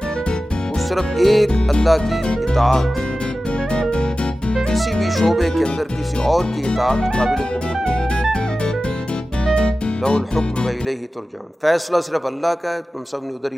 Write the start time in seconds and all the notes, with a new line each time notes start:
0.01 D#2 D#3 F#3 B3 D#4 A4 D5
0.15 B4
0.26 E2 D#3 F#3 B3 D#4 A4
0.50 F#2 C#3 E3 A#3 C#4 F#4
0.74 E2 C#3 E3 A#3 C#4 F#4 B4
0.98 D#2 C#3 E3 A#3 C#4 F#4 C#5
1.14 A#4
1.24 C#2 C#3 E3 A#3 C#4 F#4
1.48 B1 B2 F#3 A3 D#4 F#4
1.73 B2 F#3 A3 D#4 F#4
1.97 F#1 B2 F#3 A3 D#4 F#4 D#5
2.11 E5
2.23 B2 F#3 A3 D#4 F#4 C5
2.36 A#4
2.46 C2 C3 G3 B3 E4 G4 B4
2.61 D4
2.71 C3 G3 B3 E4 G4
2.83 B4
2.95 G1 C3 G3 B3 E4 G4 C5
3.20 C3 G3 B3 E4 G4
3.34 B4
3.45 F#1 C#3 E3 A#3 C#4 F#4 A#4
3.58 C#5
3.68 C#3 E3 A#3 C#4 F#4 D#5
3.82 A#4
3.92 C#2 C#3 E3 A#3 C#4 F#4
4.17 C#3 E3 A#3 C#4 F#4
4.42 B1 B2 F#3 A3 D#4 F#4
4.55 C5
4.66 B2 F#3 A3 D#4 F#4 D#5
4.79 E5
4.90 F#2 B2 F#3 A3 D#4 F#4 D#5
5.04 E5
5.15 B2 F#3 A3 D#4 F#4 C5
5.30 A#4
5.41 E2 E3 B3 D4 G4 B4
5.54 E4
5.65 E3 B3 D4 G4
5.89 B1 E3 B3 D4 G4
6.15 E3 B3 D4 G4
6.38 B1 B2 F#3 A3 D#4 F#4
6.63 B2 F#3 A3 D#4 F#4
6.75 E5
6.88 F#1 B2 F#3 A3 D#4 F#4 D#5
7.02 F#5
7.11 B2 F#3 A3 D#4 F#4 A5
7.25 F#5
7.36 E2 E3 B3 E4 G4 G5
7.50 B4
7.61 E3 B3 E4 G4 E5
7.74 G5
7.85 B1 E3 B3 E4 G4 F#5
7.99 G5
8.10 E3 B3 E4 G4 G#5
8.24 A5
8.34 A1 E3 G3 C4 E4 A4 G5
8.48 D#5
8.59 E3 G3 C4 E4 A4 D5
8.73 B4
8.84 E1 E3 G3 C4 E4 A4 C5
9.08 E3 G3 C4 E4 A4
9.32 B1 B2 F#3 A3 D#4 F#4 D5
9.46 D#5
9.56 B2 F#3 A3 D#4 F#4
9.81 F#2 B2 F#3 A3 D#4 F#4
10.05 B2 F#3 A3 D#4 F#4
10.30 B1 B2 F#3 A3 D#4 F#4
10.56 B2 F#3 A3 D#4 F#4
10.80 C2 B2 F#3 A3 D#4 F#4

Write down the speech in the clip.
وہ صرف ایک اللہ کی اطاعت، کسی بھی شعبے کے اندر کسی اور کی اطاعت قابل قبول نہیں۔ لہ الحکم و الہی ترجان فیصلہ صرف اللہ کا ہے، تم سب نے ادھر ہی